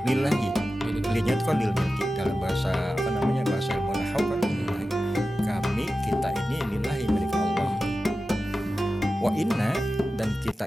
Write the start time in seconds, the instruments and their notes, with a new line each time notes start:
0.07 upright bass G1, cuban tres D4, high bongo, high conga
0.31 cuban tres F4, high bongo, high conga, claves
0.56 upright bass G1, cuban tres D4, high bongo, high conga
0.80 high bongo, high conga
0.92 upright bass G1
1.04 cuban tres F4, high bongo, high conga
1.28 upright bass A#1, cuban tres G4, high bongo, low bongo, high conga, claves
1.53 high conga
1.76 upright bass C2, cuban tres D#4, high bongo, high conga
2.00 upright bass C2, cuban tres G4, high bongo, high conga, claves
2.25 high bongo, high conga
2.49 upright bass C2, cuban tres A#4, high bongo, high conga
2.74 high bongo, high conga
2.85 upright bass C2
2.97 cuban tres G4, high bongo, high conga, claves
3.21 upright bass C3, high bongo, high conga
3.46 cuban tres G4, low bongo
3.70 upright bass G1, high bongo, high conga, claves
3.94 upright bass G1, cuban tres D4, high bongo, high conga
4.18 cuban tres F4, high bongo, high conga, claves
4.42 upright bass G1, cuban tres D4, high bongo, high conga
4.67 high bongo, high conga
4.79 upright bass G1
4.91 cuban tres F4, high bongo, high conga
5.15 upright bass A#1, cuban tres G4, high bongo, low bongo, high conga, claves
5.39 high conga
5.63 upright bass C2, cuban tres D#4, high bongo, high conga
5.88 upright bass C2, cuban tres G4, high bongo, high conga, claves
6.12 high bongo, high conga
6.36 upright bass C2, cuban tres A#4, high bongo, high conga
6.60 high bongo, high conga
6.72 upright bass C2
6.84 cuban tres G4, high bongo, high conga, claves
7.08 upright bass D2, high bongo, low bongo, high conga
7.33 cuban tres G4, high conga
7.57 upright bass G1, high bongo, high conga, claves
7.81 upright bass G1, cuban tres D4, high bongo, high conga
8.05 cuban tres F4, high bongo, high conga, claves
8.29 upright bass G1, cuban tres D4, high bongo, high conga
8.54 high bongo, high conga
8.66 upright bass G1
8.78 cuban tres F4, high bongo, high conga
9.02 upright bass G2, cuban tres G4, high bongo, low bongo, high conga, claves
9.26 high conga
9.50 upright bass C2, cuban tres D#4, high bongo, high conga
9.75 upright bass C2, cuban tres G4, high bongo, high conga, claves
9.99 high bongo, high conga
10.23 upright bass C2, cuban tres A#4, high bongo, high conga
10.48 high bongo, high conga